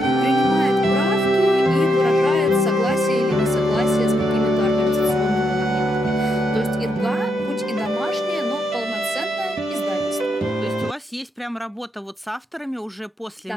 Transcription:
0.00 3.32 C3 medium
0.00 0.10 D3 medium
0.00 3.28 E3 medium
0.00 0.10 A3 medium
0.00 1.63 C4 medium
0.00 0.11 D4 medium
0.00 0.10 F#4 medium
0.00 3.30 G4 loud
0.00 3.28 G4 medium
0.00 0.85 G5 loud
0.44 0.83 G3 medium
0.84 2.47 G3 medium
0.84 1.24 C4 soft
0.84 3.41 G4 medium
0.84 1.67 E5 medium
1.25 2.88 C4 medium
1.65 3.39 E3 medium
1.65 3.29 C4 medium
1.65 2.47 C5 medium
2.48 3.40 G3 medium
2.48 3.33 C5 medium
2.89 3.40 C4 medium
3.28 6.95 D2 medium
3.28 6.90 F#3 medium
3.28 6.90 D4 medium
3.28 6.49 F#4 medium
3.28 5.05 A4 medium
3.28 3.40 D5 medium
3.39 3.47 E5 medium
3.46 4.19 D5 medium
3.74 4.18 A3 medium
4.19 6.02 A3 medium
4.19 4.64 D4 soft
4.19 7.05 F#4 medium
4.19 5.11 D5 medium
4.64 4.86 C4 soft
4.86 6.51 D4 soft
5.08 6.96 D3 medium
5.08 6.94 B4 medium
5.08 6.03 F#5 medium
6.04 7.05 A3 soft
6.04 6.70 F#5 medium
6.52 7.39 D4 soft
6.96 10.44 G3 medium
6.96 7.63 B4 medium
7.39 9.56 D4 soft
7.62 7.79 C5 medium
7.77 7.87 E5 medium
7.83 10.00 G4 medium
7.83 8.74 D5 medium
8.72 9.50 E5 medium
9.50 9.59 E5 medium
9.57 10.49 D4 soft
9.57 10.22 D5 medium
10.00 10.91 G4 medium
10.20 10.41 B4 medium
10.41 10.91 A2 medium
10.41 10.91 C5 medium
10.81 10.91 C4 medium

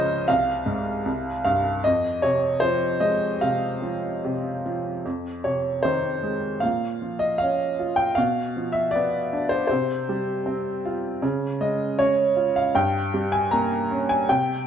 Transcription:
0.00 0.24 C#2 medium
0.00 0.25 G#2 soft
0.00 0.27 C#3 soft
0.00 0.27 F3 soft
0.00 0.30 C5 medium
0.00 0.30 C#5 medium
0.00 0.29 D#5 medium
0.28 1.03 C2 medium
0.28 1.43 F5 medium
0.66 1.04 G#2 soft
1.05 1.82 C2 medium
1.44 1.83 G2 soft
1.44 1.85 F5 medium
1.84 5.01 F2 medium
1.84 2.24 D#5 medium
2.22 3.40 C3 medium
2.22 2.63 C#5 medium
2.60 3.81 F3 medium
2.60 3.01 C5 medium
3.00 4.60 G#3 soft
3.00 3.42 D#5 medium
3.41 4.23 C3 medium
3.41 4.61 F5 medium
3.82 4.64 F3 soft
4.24 5.03 C3 medium
4.66 5.04 F3 soft
5.05 6.60 F2 soft
5.44 6.60 C3 soft
5.44 5.81 C#5 medium
5.83 6.61 D#3 soft
5.83 6.58 C5 medium
6.23 6.62 G#3 soft
6.60 8.14 A#2 medium
6.60 7.22 F5 medium
7.02 8.14 F3 soft
7.19 7.40 D#5 medium
7.38 8.16 C#4 soft
7.38 7.99 F5 medium
7.79 8.17 F4 soft
7.96 8.17 G5 medium
8.15 9.66 B2 medium
8.15 8.75 F5 medium
8.57 9.67 F3 soft
8.72 8.93 E5 medium
8.91 9.51 D5 medium
8.96 9.69 B3 soft
9.33 9.69 D4 soft
9.49 9.66 C5 medium
9.67 11.19 C3 medium
9.67 10.79 C5 medium
10.09 11.19 G3 soft
10.46 11.20 C4 soft
10.85 11.22 F4 soft
11.22 12.70 C#3 medium
11.61 12.71 G#3 soft
11.61 11.99 D#5 medium
11.99 12.72 C#4 soft
11.99 12.51 C#5 medium
12.36 12.73 F4 soft
12.56 12.75 F5 medium
12.75 14.25 G2 medium
12.75 13.34 G5 medium
13.14 14.26 G3 soft
13.32 13.50 G#5 medium
13.51 14.27 A#3 soft
13.51 14.11 A#5 medium
13.91 14.28 C#4 soft
14.09 14.27 G#5 medium
14.29 14.66 C3 medium
14.29 14.66 G5 medium

